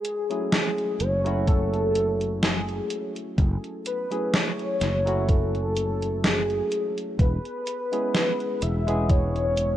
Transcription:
Already playing: G#4
0.05 closed hi-hat
0.30 F#3 A3 C#4 E4 G#4, closed hi-hat
0.52 snare, closed hi-hat
0.78 closed hi-hat
1.00 F#1 C#5, closed hi-hat
1.24 F#3 A3 C#4 E4 F#4, closed hi-hat
1.47 A4, kick, closed hi-hat
1.74 closed hi-hat
1.95 closed hi-hat
2.21 closed hi-hat
2.43 G#4, snare, closed hi-hat
2.69 closed hi-hat
2.90 closed hi-hat
3.16 closed hi-hat
3.38 F#1, kick, closed hi-hat
3.64 closed hi-hat
3.86 B4, closed hi-hat
4.11 F#3 A3 C#4 E4 G#4, closed hi-hat
4.34 C#5, snare, closed hi-hat
4.59 closed hi-hat
4.81 F#1, snare, closed hi-hat
5.05 F#3 A3 C#4 E4 F#4, closed hi-hat
5.29 A4, kick, closed hi-hat
5.55 closed hi-hat
5.77 closed hi-hat
6.02 closed hi-hat
6.24 G#4, snare, closed hi-hat
6.50 closed hi-hat
6.72 closed hi-hat
6.98 closed hi-hat
7.19 E1 B4, kick, closed hi-hat
7.45 closed hi-hat
7.67 closed hi-hat
7.92 G#3 B3 C#4 E4 G#4, closed hi-hat
8.15 snare, closed hi-hat
8.40 closed hi-hat
8.62 E1 E5, closed hi-hat
8.87 G#3 B3 C#4 E4 G#4, closed hi-hat
9.10 C#5, kick, closed hi-hat
9.36 closed hi-hat
9.57 closed hi-hat

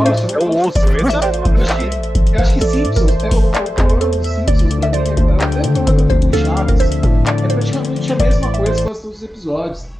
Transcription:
Already playing: A2 D3 D4 F4 C5 D5
0.06 C5, closed hi-hat
0.17 closed hi-hat
0.29 closed hi-hat
0.41 closed hi-hat
0.52 closed hi-hat
0.64 closed hi-hat
0.75 A1 A3 A4 D5 E5, kick, closed hi-hat
0.87 closed hi-hat
0.99 closed hi-hat
1.10 E5, closed hi-hat
1.22 C5 D5, closed hi-hat
1.34 closed hi-hat
1.45 A1, kick, closed hi-hat
1.68 E5, clap, closed hi-hat
1.80 C2, closed hi-hat
1.92 closed hi-hat
1.98 A1
2.03 closed hi-hat
2.15 A1, kick, closed hi-hat
2.27 closed hi-hat
2.38 A1 C5, kick, closed hi-hat
2.50 closed hi-hat
2.61 A1 A4 D5, closed hi-hat
2.73 closed hi-hat
2.85 A2, closed hi-hat
2.96 A1 A#4, kick, closed hi-hat
3.08 C5, closed hi-hat
3.20 closed hi-hat
3.31 A1, kick, closed hi-hat, open hi-hat
3.54 C5 D5, clap, closed hi-hat
3.66 closed hi-hat
3.78 E2 C5, kick, clap, closed hi-hat
3.90 closed hi-hat
4.01 A4, closed hi-hat
4.13 closed hi-hat
4.24 E5, closed hi-hat
4.47 D2 D3 D4 F4 C5 D5, kick, closed hi-hat
4.59 closed hi-hat
4.70 D3, closed hi-hat
4.82 E5, closed hi-hat
4.93 A3 C5 D5, closed hi-hat
5.06 closed hi-hat
5.17 D2 D4, kick, closed hi-hat
5.40 D3 G5, clap, closed hi-hat
5.52 closed hi-hat
5.64 D3, closed hi-hat
5.75 D2, closed hi-hat
5.87 D3 C4, kick, closed hi-hat
5.99 closed hi-hat
6.10 D2 F3 C5, kick, closed hi-hat
6.22 closed hi-hat
6.33 D2 D3 A4 F5, closed hi-hat
6.45 closed hi-hat
6.57 D3, closed hi-hat
6.68 D2 A#4, kick, closed hi-hat
6.79 A3 C5 E5, closed hi-hat
6.92 closed hi-hat
7.03 A2 D4, kick, closed hi-hat
7.26 D3 D5, clap, closed hi-hat
7.38 closed hi-hat
7.50 D3 C5, closed hi-hat
7.61 closed hi-hat
7.73 C4, closed hi-hat
7.85 closed hi-hat
7.96 F3, closed hi-hat
8.08 closed hi-hat
8.19 A1 A2 A3 A4 D5 E5, kick, closed hi-hat
8.31 closed hi-hat
8.43 A2, closed hi-hat
8.54 E5, closed hi-hat
8.66 E3 C5 D5, closed hi-hat
8.78 closed hi-hat

